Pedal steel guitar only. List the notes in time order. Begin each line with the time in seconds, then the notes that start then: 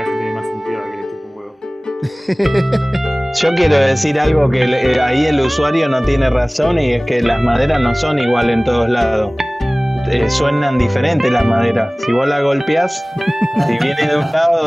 Already playing: A4
2.46 E5
2.95 F5
3.41 G5
4.62 G5
4.86 F#5
5.44 D5
7.26 E5
7.74 E5
7.85 F5
8.20 G5
9.40 A5
9.62 G5
10.23 C5
10.85 B4
11.20 D5
12.03 E5
12.60 G5
13.21 A5
13.81 G5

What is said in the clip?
ese tiene más sentido a que le chupe un huevo. Yo quiero decir algo que eh, ahí el usuario no tiene razón y es que las maderas no son igual en todos lados. Eh, suenan diferentes las maderas. Si vos la golpeás, si viene de un lado